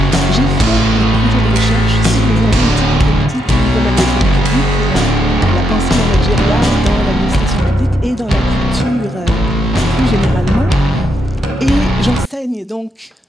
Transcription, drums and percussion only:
0.12 snare, ride
0.60 kick, crash
1.56 ride
2.04 snare, ride
2.53 kick, crash
3.01 kick
3.49 kick, ride
3.97 snare, ride
4.21 kick
4.45 ride
4.95 snare
5.42 mid tom
5.91 snare
6.14 kick
6.38 floor tom
6.62 snare
6.86 kick, floor tom
7.35 kick
7.59 floor tom
8.31 kick, floor tom
8.80 floor tom
9.28 kick, floor tom
9.76 snare, mid tom
9.99 floor tom
10.24 floor tom
10.48 floor tom
10.72 kick, floor tom
11.43 floor tom
11.68 kick
12.16 floor tom

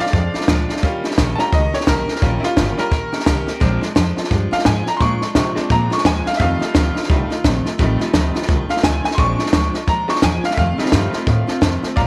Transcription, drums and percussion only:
0.06 snare
0.13 kick, snare
0.34 snare
0.41 snare
0.48 kick, snare, hi-hat pedal
0.69 snare
0.76 snare
0.83 kick, snare
1.04 snare
1.11 snare
1.18 kick, snare, hi-hat pedal
1.39 snare
1.52 kick, snare
1.73 snare
1.81 snare
1.87 kick, snare, hi-hat pedal
2.08 snare
2.16 snare
2.22 kick, snare
2.43 snare
2.57 kick, snare, hi-hat pedal
2.78 snare
2.92 kick, snare
3.13 snare
3.20 snare
3.26 kick, snare, hi-hat pedal
3.47 snare
3.61 kick, snare
3.82 snare
3.96 kick, snare, hi-hat pedal
4.17 snare
4.24 snare
4.31 kick, snare
4.52 snare
4.59 snare
4.65 kick, snare, hi-hat pedal
4.87 snare
5.00 kick, snare
5.21 snare
5.35 kick, snare, hi-hat pedal
5.56 snare
5.70 kick, snare
5.91 snare
5.98 snare
6.05 kick, snare, hi-hat pedal
6.26 snare
6.33 snare
6.40 kick, snare
6.61 snare
6.75 kick, snare, hi-hat pedal
6.96 snare
7.03 snare
7.10 kick, snare
7.31 snare
7.44 kick, snare, hi-hat pedal
7.66 snare
7.79 kick, snare
8.00 snare
8.14 kick, snare, hi-hat pedal
8.35 snare
8.42 snare
8.49 kick, snare
8.69 snare
8.77 snare
8.83 kick, snare, hi-hat pedal
9.04 snare
9.11 snare
9.18 kick, snare
9.39 snare
9.46 snare
9.53 kick, snare, hi-hat pedal
9.74 snare
9.87 kick, snare
10.09 snare
10.16 snare
10.22 kick, snare, hi-hat pedal
10.44 snare
10.51 snare
10.57 kick, snare
10.79 snare
10.86 snare
10.92 kick, snare, hi-hat pedal
11.13 snare
11.27 kick, snare
11.48 snare
11.62 kick, snare, hi-hat pedal
11.83 snare
11.97 kick, snare

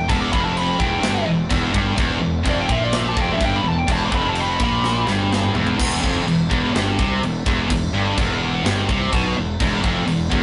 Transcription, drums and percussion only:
0.09 kick, crash
0.33 kick
0.57 crash
0.80 kick
1.03 snare, crash
1.50 kick, crash
1.74 kick
1.98 kick, crash
2.45 kick, crash
2.69 kick
2.93 snare, crash
3.17 kick
3.41 kick, crash
3.88 kick, crash
4.12 kick
4.35 crash
4.60 kick
4.84 snare
5.07 snare
5.33 snare
5.43 mid tom
5.55 floor tom
5.67 floor tom
5.80 kick, crash
6.04 kick
6.28 crash
6.51 kick
6.76 snare, crash
6.99 kick
7.23 crash
7.46 kick
7.70 kick, crash
8.18 kick, crash
8.66 snare, crash
8.89 kick
9.13 kick, crash
9.60 kick, crash
9.84 kick
10.07 crash
10.32 kick

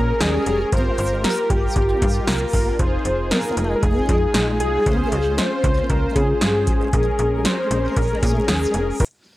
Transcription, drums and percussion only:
0.20 snare, closed hi-hat
0.46 closed hi-hat
0.72 kick, closed hi-hat
0.98 closed hi-hat
1.24 snare, closed hi-hat
1.50 kick, closed hi-hat
1.76 kick, closed hi-hat
2.02 kick, closed hi-hat
2.27 snare, closed hi-hat
2.53 kick, open hi-hat
2.79 kick, closed hi-hat
3.05 closed hi-hat
3.31 snare, closed hi-hat
3.57 closed hi-hat
3.83 kick, closed hi-hat
4.09 kick, closed hi-hat
4.34 snare, closed hi-hat
4.60 closed hi-hat
4.86 kick, closed hi-hat
5.12 closed hi-hat
5.38 snare, closed hi-hat
5.64 kick, closed hi-hat
5.90 kick, closed hi-hat
6.16 kick, closed hi-hat
6.41 snare, closed hi-hat
6.67 kick, closed hi-hat
6.93 kick, closed hi-hat
7.19 closed hi-hat
7.45 snare, closed hi-hat
7.71 closed hi-hat
7.96 kick, closed hi-hat
8.23 kick, closed hi-hat
8.48 snare, closed hi-hat
8.74 closed hi-hat
9.00 kick, closed hi-hat

